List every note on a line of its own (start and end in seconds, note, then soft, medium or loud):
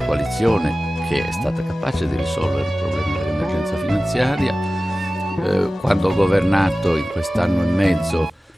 0.00 0.36 B1 loud
0.00 0.34 E2 medium
0.00 0.34 B2 medium
0.00 0.34 E3 medium
0.00 0.35 G#3 medium
0.00 0.34 B3 medium
0.00 0.33 E4 medium
0.00 0.24 E5 medium
0.26 0.49 F#5 medium
0.34 0.46 E3 soft
0.34 0.47 G#3 medium
0.34 0.47 B3 medium
0.34 0.46 E4 medium
0.46 0.71 E2 medium
0.46 1.44 E2 loud
0.46 0.71 B2 medium
0.46 0.69 E3 medium
0.46 0.70 G#3 medium
0.46 0.72 B3 loud
0.46 0.72 E4 medium
0.50 1.42 G#5 loud
0.70 0.83 E3 medium
0.70 0.83 G#3 medium
0.70 0.83 B3 medium
0.70 0.82 E4 medium
0.83 0.96 E3 soft
0.83 0.96 G#3 soft
0.83 0.96 B3 soft
0.83 0.95 E4 medium
0.96 1.20 E2 medium
0.96 1.20 B2 medium
0.96 1.18 E3 medium
0.96 1.19 G#3 medium
0.96 1.20 B3 medium
0.96 1.21 E4 medium
1.19 1.32 E3 medium
1.19 1.32 G#3 medium
1.19 1.32 B3 medium
1.19 1.30 E4 medium
1.32 1.57 E3 medium
1.32 1.56 G#3 medium
1.32 1.55 B3 medium
1.32 1.54 E4 medium
1.44 1.83 E3 loud
1.55 1.67 E3 medium
1.55 1.68 G#3 medium
1.55 1.69 B3 medium
1.55 1.68 E4 medium
1.69 1.81 E3 medium
1.69 1.81 G#3 medium
1.69 1.80 B3 medium
1.69 1.79 E4 medium
1.80 1.93 E3 medium
1.80 1.93 G#3 soft
1.80 1.93 B3 medium
1.80 1.93 E4 medium
1.93 2.30 E2 medium
1.93 2.32 E2 loud
1.93 2.30 B2 medium
1.93 2.30 E3 medium
1.93 2.30 G#3 loud
1.93 2.29 B3 medium
1.93 2.28 E4 medium
2.19 3.16 C#5 medium
2.29 2.41 E3 soft
2.29 2.42 G#3 soft
2.29 2.42 B3 medium
2.29 2.42 E4 medium
2.41 3.43 F#2 loud
2.41 2.65 F#3 medium
2.41 2.66 A3 medium
2.41 2.67 D4 loud
2.41 2.67 F#4 loud
2.66 2.79 F#3 medium
2.66 2.79 A3 medium
2.66 2.78 D4 medium
2.66 2.77 F#4 medium
2.78 2.91 A3 medium
2.78 2.91 D4 medium
2.78 2.91 F#4 medium
2.91 3.14 F#3 medium
2.91 3.15 A3 loud
2.91 3.16 D4 medium
2.91 3.17 F#4 medium
3.15 3.28 F#3 medium
3.15 3.28 A3 medium
3.15 3.28 D4 medium
3.15 3.27 F#4 medium
3.15 3.89 D5 medium
3.28 3.54 A3 soft
3.28 3.53 D4 medium
3.28 3.51 F#4 medium
3.41 3.80 F#3 loud
3.52 3.66 A3 medium
3.52 3.66 D4 medium
3.52 3.65 F#4 medium
3.65 3.78 F#3 medium
3.65 3.78 A3 medium
3.65 3.77 D4 medium
3.65 3.75 F#4 medium
3.76 3.89 A3 soft
3.76 3.90 D4 medium
3.76 3.89 F#4 medium
3.89 4.28 A1 loud
3.89 4.27 F#3 medium
3.89 4.27 A3 medium
3.89 4.27 D4 medium
3.89 4.25 F#4 medium
3.89 4.15 E5 medium
4.15 4.38 F#5 loud
4.26 4.38 A3 soft
4.26 4.38 D4 soft
4.26 4.39 F#4 medium
4.38 5.39 F#2 loud
4.38 4.62 F#3 medium
4.38 4.63 A3 medium
4.38 4.64 D4 loud
4.38 4.64 F#4 loud
4.38 5.33 A5 loud
4.64 4.76 F#3 medium
4.64 4.76 A3 medium
4.64 4.76 D4 medium
4.64 4.75 F#4 medium
4.76 4.88 A3 medium
4.76 4.89 D4 soft
4.76 4.88 F#4 medium
4.88 5.12 F#3 medium
4.88 5.13 A3 medium
4.88 5.14 D4 medium
4.88 5.14 F#4 medium
5.13 5.25 F#3 medium
5.13 5.26 A3 medium
5.13 5.26 D4 medium
5.13 5.25 F#4 medium
5.26 5.52 A3 medium
5.26 5.51 D4 medium
5.26 5.48 F#4 medium
5.38 5.76 F#3 medium
5.49 5.62 A3 medium
5.49 5.63 D4 medium
5.49 5.62 F#4 medium
5.61 5.74 F#3 medium
5.61 5.75 A3 medium
5.61 5.74 D4 medium
5.61 5.73 F#4 medium
5.74 5.86 A3 soft
5.74 5.87 D4 medium
5.74 5.87 F#4 medium
5.86 6.06 E2 loud
5.86 6.11 F#3 medium
5.86 6.11 A3 loud
5.86 6.12 D4 loud
5.86 6.12 F#4 medium
6.11 6.89 A1 loud
6.11 6.61 A2 medium
6.11 6.58 E3 medium
6.11 6.61 A3 medium
6.11 6.61 C#4 medium
6.11 6.62 E4 medium
6.11 7.11 C#5 medium
6.59 6.72 E3 medium
6.59 6.73 A3 medium
6.59 6.73 C#4 medium
6.59 6.71 E4 medium
6.73 6.84 A3 medium
6.73 6.85 C#4 medium
6.73 6.85 E4 medium
6.85 7.10 A2 medium
6.85 7.09 E3 loud
6.85 7.10 A3 medium
6.85 7.10 C#4 medium
6.85 7.10 E4 medium
7.10 7.22 E3 medium
7.10 7.23 A3 medium
7.10 7.23 C#4 medium
7.10 7.22 E4 medium
7.10 7.84 D5 loud
7.23 7.49 A3 soft
7.23 7.47 C#4 medium
7.23 7.45 E4 medium
7.35 7.74 A2 medium
7.46 7.59 A3 medium
7.46 7.60 C#4 medium
7.46 7.59 E4 medium
7.59 7.72 E3 medium
7.59 7.72 A3 medium
7.59 7.72 C#4 medium
7.59 7.71 E4 medium
7.72 7.83 A3 soft
7.72 7.83 C#4 soft
7.72 7.84 E4 medium
7.83 8.23 E2 loud
7.83 8.20 A2 medium
7.83 8.21 E3 medium
7.83 8.21 A3 medium
7.83 8.21 C#4 medium
7.83 8.19 E4 medium
7.83 8.10 E5 medium
8.10 8.30 G#5 loud
8.21 8.30 A3 soft
8.21 8.30 C#4 soft
8.21 8.30 E4 soft